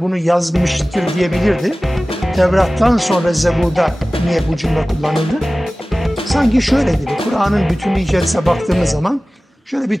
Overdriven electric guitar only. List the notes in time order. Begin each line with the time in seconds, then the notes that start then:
0.55 F#4 C5 E5
0.80 muted overdriven electric guitar stroke
0.94 F#4 C5 F#5
1.06 muted overdriven electric guitar stroke
1.19 muted overdriven electric guitar stroke
1.32 F#4 C5 E5
1.45 F#4 C5 E5
1.71 muted overdriven electric guitar stroke
1.82 F#4 C5 E5
1.96 muted overdriven electric guitar stroke
2.08 muted overdriven electric guitar stroke
2.22 F#4 C5 F#5
2.34 muted overdriven electric guitar stroke
2.48 muted overdriven electric guitar stroke
2.59 F#4 C5 E5
2.85 muted overdriven electric guitar stroke
2.98 F#4 C5 F#5
3.11 muted overdriven electric guitar stroke
3.25 muted overdriven electric guitar stroke
3.50 F#4 C5 E5
3.63 muted overdriven electric guitar stroke
3.76 F#4 C5 F#5
3.87 muted overdriven electric guitar stroke
4.02 muted overdriven electric guitar stroke
4.14 muted overdriven electric guitar stroke
4.27 F#4 C5 E5
4.39 muted overdriven electric guitar stroke
4.52 muted overdriven electric guitar stroke
4.64 A4 B4 F5
4.90 muted overdriven electric guitar stroke
5.04 A4 B4 G5
5.16 muted overdriven electric guitar stroke
5.29 muted overdriven electric guitar stroke
5.41 A4 B4 F5
5.54 A4 B4 F5
5.79 muted overdriven electric guitar stroke
5.92 A4 B4 F5
6.06 muted overdriven electric guitar stroke
6.17 muted overdriven electric guitar stroke
6.31 A4 B4 G5
6.43 muted overdriven electric guitar stroke
6.57 muted overdriven electric guitar stroke
6.68 A4 B4 F5
6.93 muted overdriven electric guitar stroke
7.07 A4 B4 G5
7.18 muted overdriven electric guitar stroke
7.31 muted overdriven electric guitar stroke
7.56 A4 B4 F5
7.69 muted overdriven electric guitar stroke
7.82 A4 B4 G5
7.95 muted overdriven electric guitar stroke
8.09 muted overdriven electric guitar stroke
8.35 muted overdriven electric guitar stroke
8.46 A4 B4 F5
8.60 muted overdriven electric guitar stroke
8.72 A4 C#5 E5